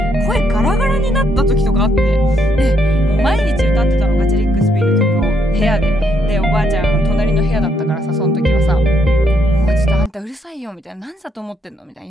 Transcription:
Already playing: D#1 D3 D#3 G3 A#3 G4 F5
0.14 D#5
0.35 D#1 D5
1.37 D#1
1.97 G#1 F3 G#3 C4 F4 C5
2.38 D5
2.58 G#1 C5
2.78 D5
3.19 D#5
3.39 D5
3.59 G#1 C5
4.61 G#2
4.81 A#4
5.01 C5
5.22 D#1 D3 G3 A#3 G4 D5
5.62 D#5
5.82 D#1 D5
6.02 D#5
6.43 F5
6.64 D#5
6.84 D#1 D5
8.45 A#1 D3 F3 G#3 A#3 F4 C5
8.86 D5
9.07 A#1 C5
9.27 D5
9.68 D#5
9.88 D5

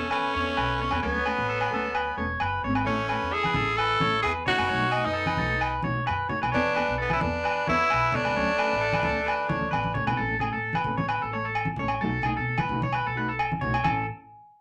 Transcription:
Already playing: E2 C#4
0.10 A3 C#4 B4, low agogo
0.33 E2 B3 D4 A4 C#5
0.57 B1 B4, low agogo
0.80 B3 D4 A4 C#5
0.91 E2 B4, low agogo
1.02 D2 F#3 A3 B3 C#4 A4 C#5
1.25 A3 C#4 A4 B4, low agogo
1.38 A1
1.49 A4
1.61 B4, low agogo
1.71 D2 C#4 A4
1.75 A3
1.95 B4, low agogo
2.17 E1 A3 C#4 A4 C#5
2.40 F#1 B4, low agogo
2.64 G#1 A3 C#4 C#5, muted clean electric guitar stroke
2.75 B4, low agogo
2.84 A1 E3 A3 C#4 A4 C#5
3.09 A3 C#4 A4 B4, low agogo
3.22 E2
3.32 E4 G#4 A4
3.43 B4, high conga, low agogo
3.54 A1 C#4 A4, high conga, low conga
3.77 E4 A4 B4, low agogo
4.00 A1 A3 C#4 A4 C#5, high conga
4.22 E2 E4 G#4 B4, low agogo
4.46 C#4 D#4 F#4 A4 C#5, low conga
4.51 A3
4.58 F#1 B4, low agogo
4.69 B1 F#3 A3 D#4 F#4 C#5
4.91 F#4 D#5, low agogo
4.96 A3 D#4
5.05 F#2 B3 D#4
5.13 A4
5.26 B4, high conga, low agogo
5.37 B1 D#4 F#4 A4, high conga, low conga
5.42 A3
5.61 B4, low agogo
5.82 B1 D#4 F#4 C#5, high conga
5.87 A3
6.07 F#2 B4, low agogo
6.29 A3 D#4 F#4 C#5, low conga
6.42 B1 B4, low agogo
6.52 E2 E3 B3 D4 C#5
6.56 A4
6.75 D4 A4 B4, low agogo
6.79 B3
6.88 B1
6.98 E3 B3 A4
7.10 E4 B4, high conga, low agogo
7.14 C#4
7.20 E2 B3 D4 A4, muted clean electric guitar stroke, high conga, low conga
7.25 B3
7.44 B4, low agogo
7.66 E2 B3 D4 E4 A4 C#5, high conga
7.90 B1 B4, low agogo
8.12 A3 B3 D4 A4 C#5, low conga
8.16 D4
8.23 C#2 B4, low agogo
8.35 D2 F#3 A3 C#4 A4 C#5
8.57 A3 C#4 A4 B4, low agogo
8.73 A1
8.81 A4
8.93 B4, high conga, low agogo
9.03 D2 A3 C#4 A4, high conga, low conga
9.27 B4, low agogo
9.48 D2 A3 C#4 A4 C#5, high conga
9.61 high conga
9.71 A1 B4, high conga, low agogo
9.84 high conga
9.94 A3 C#4 A4 C#5, low conga
10.07 B1 B4, low conga, low agogo
10.17 A1 E3 A3 C#4 A4
10.22 A4
10.39 A3 C#4 G#4 A4, low conga, low agogo
10.53 A2 A4
10.73 B4, high conga, low agogo
10.84 A1 C#4 A4, low conga
10.89 A3
10.97 C#5, high conga
11.08 B4, low agogo
11.22 A1 A4
11.32 A3 A4 C#5, muted clean electric guitar stroke
11.45 A4
11.55 low agogo
11.65 high conga
11.76 A1 C#4 A4 C#5, low conga
11.82 A3
11.88 low agogo
12.01 B1 F#3 A3 D#4 F#4 A4
12.22 G#4, muted clean electric guitar stroke, low conga, low agogo
12.26 A3 D#4
12.37 B2 A4
12.58 B4, high conga, low agogo
12.69 B1 D#4 F#4, low conga
12.74 A3
12.82 C#5, high conga
12.93 B4, low agogo
13.06 B1 A4
13.16 A3 D#4 F#4 B4
13.29 A4
13.39 low agogo
13.52 high conga
13.61 B1 A3 D#4 F#4 C#5, low conga
13.74 low agogo
13.84 A1 E3 C#4 A4, muted clean electric guitar stroke, high conga, low agogo

